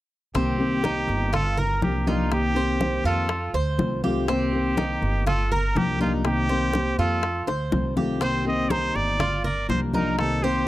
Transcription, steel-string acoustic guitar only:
0.34 0.58 C3 medium
0.34 0.58 D#3 medium
0.34 0.58 A#3 medium
0.34 0.58 C4 medium
0.34 0.57 G4 medium
0.59 0.82 D#3 medium
0.59 0.83 A#3 medium
0.59 0.83 C4 medium
0.59 0.82 G4 medium
0.83 1.32 D#3 soft
0.83 1.32 A#3 medium
0.83 1.32 C4 medium
0.83 1.32 G4 medium
1.33 muted steel-string acoustic guitar stroke medium
1.82 2.06 F3 medium
1.82 2.06 A#3 medium
1.82 2.06 D4 soft
1.82 2.05 G4 medium
2.06 2.31 F3 medium
2.06 2.30 A#3 medium
2.06 2.31 D4 medium
2.06 2.30 G4 medium
2.31 2.55 C3 medium
2.31 2.55 D#3 medium
2.31 2.55 A#3 medium
2.31 2.54 C4 medium
2.31 2.54 G4 medium
2.55 2.79 D#3 medium
2.55 2.79 A#3 medium
2.55 2.79 C4 medium
2.55 2.79 G4 medium
2.80 3.28 D#3 soft
2.80 3.29 A#3 soft
2.80 3.29 C4 medium
2.80 3.29 G4 medium
3.30 muted steel-string acoustic guitar stroke medium
3.79 4.03 D#3 soft
3.79 4.03 A3 medium
3.79 4.03 C4 medium
3.79 4.02 F4 medium
4.04 4.27 D#3 medium
4.04 4.28 A3 medium
4.04 4.27 C4 medium
4.04 4.27 F4 medium
4.29 4.52 C3 medium
4.29 4.52 D#3 medium
4.29 4.52 A#3 medium
4.29 4.52 C4 medium
4.29 4.52 G4 medium
4.53 4.76 D#3 medium
4.53 4.77 A#3 medium
4.53 4.77 C4 medium
4.53 4.76 G4 medium
4.78 5.26 D#3 medium
4.78 5.26 A#3 medium
4.78 5.26 C4 medium
4.78 5.26 G4 medium
5.27 muted steel-string acoustic guitar stroke medium
5.75 5.99 F3 medium
5.75 6.00 A#3 soft
5.75 5.99 D4 soft
5.75 5.99 G4 medium
6.00 6.24 F3 medium
6.00 6.24 A#3 medium
6.00 6.24 D4 medium
6.00 6.24 G4 medium
6.25 6.48 C3 medium
6.25 6.49 D#3 medium
6.25 6.49 A#3 medium
6.25 6.49 C4 medium
6.25 6.48 G4 medium
6.49 6.72 D#3 medium
6.49 6.73 A#3 medium
6.49 6.73 C4 medium
6.49 6.73 G4 medium
6.74 7.22 D#3 soft
6.74 7.22 A#3 medium
6.74 7.22 C4 soft
6.74 7.23 G4 medium
7.23 muted steel-string acoustic guitar stroke medium
7.72 7.96 D#3 soft
7.72 7.96 A3 soft
7.72 7.95 C4 soft
7.72 7.95 F4 soft
7.96 8.20 D#3 medium
7.96 8.21 A3 medium
7.96 8.20 C4 medium
7.96 8.20 F4 medium
8.21 8.45 C3 medium
8.21 8.45 D#3 medium
8.21 8.45 A#3 medium
8.21 8.45 C4 medium
8.21 8.44 G4 medium
8.45 8.69 D#3 medium
8.45 8.70 A#3 medium
8.45 8.70 C4 medium
8.45 8.69 G4 medium
8.70 9.19 D#3 soft
8.70 9.19 A#3 medium
8.70 9.19 C4 medium
8.70 9.19 G4 medium
9.20 muted steel-string acoustic guitar stroke medium
9.68 9.92 F3 soft
9.68 9.93 A#3 soft
9.68 9.93 D4 medium
9.68 9.92 G4 soft
9.93 10.18 F3 medium
9.93 10.18 A#3 medium
9.93 10.17 D4 medium
9.93 10.17 G4 medium
10.19 10.42 C3 medium
10.19 10.42 D#3 medium
10.19 10.43 A#3 medium
10.19 10.43 C4 medium
10.19 10.42 G4 medium
10.43 10.66 D#3 medium
10.43 10.67 A#3 medium
10.43 10.67 C4 medium
10.43 10.67 G4 medium

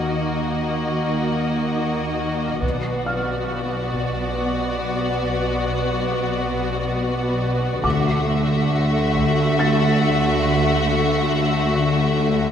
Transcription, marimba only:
0.02 0.28 D#3 soft
0.46 0.72 D#3 soft
0.89 1.15 D#3 soft
1.32 1.58 D#3 soft
1.76 2.02 D#4 soft
2.20 2.46 D#3 soft
2.63 2.89 B2 soft
3.06 3.32 B2 soft
3.50 3.76 B2 soft
3.93 4.19 B2 soft
4.37 4.63 B3 soft
4.80 5.07 B2 soft
5.23 5.50 B2 soft
5.67 5.93 B2 soft
6.10 6.36 B2 soft
6.54 6.80 B2 medium
6.97 7.24 B3 soft
7.41 7.67 B2 soft
7.85 8.11 D3 medium
8.28 8.54 D3 soft
8.72 8.98 D3 soft
9.15 9.41 D3 medium
9.58 9.84 D4 soft
10.02 10.28 D3 soft
10.45 10.71 D3 medium
10.89 11.15 D3 soft
11.32 11.59 D3 soft
11.76 12.02 D3 medium
12.20 12.46 D4 soft

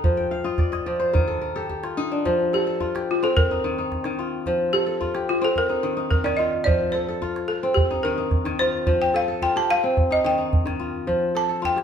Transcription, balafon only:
0.00 0.28 A4 medium
2.54 3.10 G4 medium
3.11 3.22 F4 medium
3.24 3.35 A4 medium
3.37 3.49 A#4 loud
4.73 5.29 G4 medium
5.29 5.35 F4 medium
5.45 5.50 A4 medium
5.58 5.82 A#4 loud
6.11 6.23 A#4 medium
6.24 6.38 D5 medium
6.37 6.63 D#5 medium
6.64 6.93 D5 medium
6.92 7.49 C5 medium
7.48 7.76 A4 medium
7.74 8.03 G4 medium
8.03 8.60 A#4 medium
8.59 9.01 C5 medium
9.02 9.15 G5 medium
9.16 9.43 F5 medium
9.43 9.56 G5 medium
9.57 9.70 A5 loud
9.70 10.12 F5 loud
10.12 10.25 D#5 medium
10.26 10.51 G5 medium
11.37 11.64 A5 loud
11.65 11.84 G5 medium

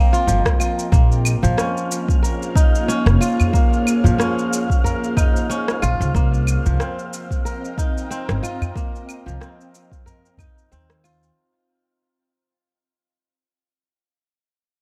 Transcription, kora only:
0.00 0.26 F3 medium
0.00 0.92 A#3 loud
0.00 0.77 C4 medium
0.00 0.90 A#4 medium
0.13 0.59 F4 medium
0.27 0.98 F3 medium
0.60 2.11 F4 medium
0.92 2.85 A#3 medium
1.43 3.77 F3 medium
1.57 2.88 C#4 medium
2.23 3.50 A#4 medium
2.55 4.18 D#4 medium
2.88 4.18 C#4 loud
3.21 4.72 F4 loud
3.53 5.46 A#3 medium
4.04 6.20 F3 medium
4.18 5.49 C#4 medium
4.84 6.12 A#4 medium
5.17 6.79 D#4 medium
5.50 6.86 C#4 loud
5.82 7.34 F4 loud
6.15 8.08 A#3 medium
6.66 9.00 F3 medium
6.80 8.10 C4 medium
7.45 8.72 A#4 medium
7.78 9.40 D#4 medium
8.11 9.40 C4 loud
8.43 9.94 F4 loud
8.76 10.69 A#3 medium
9.26 11.42 F3 medium
9.41 10.71 C4 medium
10.06 11.33 A#4 medium
10.39 12.01 D#4 medium
10.72 12.52 C4 loud
11.04 12.55 F4 loud

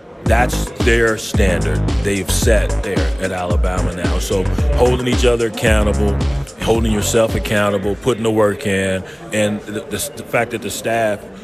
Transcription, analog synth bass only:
0.26 0.37 G#1 soft
0.39 0.49 G#1 medium
0.52 0.63 G#1 loud
1.34 1.45 G#1 soft
1.47 2.09 G#1 medium
2.29 2.39 F#1 medium
2.42 2.53 G#1 soft
2.56 2.66 G#1 loud
2.69 2.79 G#1 loud
3.77 3.87 G#1 loud
4.32 4.43 F#1 soft
4.45 4.55 F#1 medium
4.58 4.70 C#2 soft
4.72 4.82 C#2 loud
4.85 4.96 C#2 loud
5.66 5.78 C#2 soft
5.80 6.42 C#2 medium
6.61 6.71 F#1 medium
6.75 6.86 F#1 soft
6.88 6.98 F#1 medium
7.01 7.12 F#1 medium
8.63 8.84 F#1 loud

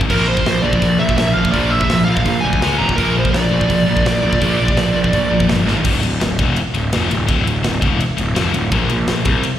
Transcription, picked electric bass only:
0.10 0.36 A#1 medium
0.46 0.59 A#1 medium
0.63 0.77 A#1 medium
0.82 0.95 A#1 medium
1.00 1.13 A#1 medium
1.18 1.31 A#1 medium
1.37 1.50 A#1 medium
1.54 1.80 A#1 medium
1.90 2.03 A#1 medium
2.08 2.21 A#1 medium
2.26 2.39 A#1 medium
2.44 2.57 D2 loud
2.61 2.75 C#2 medium
2.79 2.93 D#1 medium
2.98 3.25 A#1 medium
3.33 3.47 A#1 medium
3.51 3.65 A#1 medium
3.70 3.83 A#1 medium
3.88 4.01 A#1 medium
4.05 4.18 A#1 medium
4.24 4.37 A#1 medium
4.42 4.68 A#1 medium
4.77 4.90 A#1 medium
4.94 5.08 A#1 medium
5.14 5.27 A#1 medium
5.30 5.44 A#1 loud
5.48 5.62 G1 medium
5.66 5.80 G#1 medium
5.85 6.02 D1 loud
6.03 6.20 D1 medium
6.21 6.38 D1 medium
6.39 6.56 E1 medium
6.75 6.92 D1 medium
6.93 7.10 F1 medium
7.11 7.28 D1 medium
7.29 7.46 D1 medium
7.46 7.63 D1 medium
7.65 7.81 D1 medium
7.82 7.99 E1 loud
8.19 8.36 D1 medium
8.37 8.53 F1 medium
8.54 8.71 D1 medium
8.72 8.89 A#1 loud
8.90 9.07 A#1 medium
9.08 9.25 A#1 medium
9.26 9.43 C2 loud

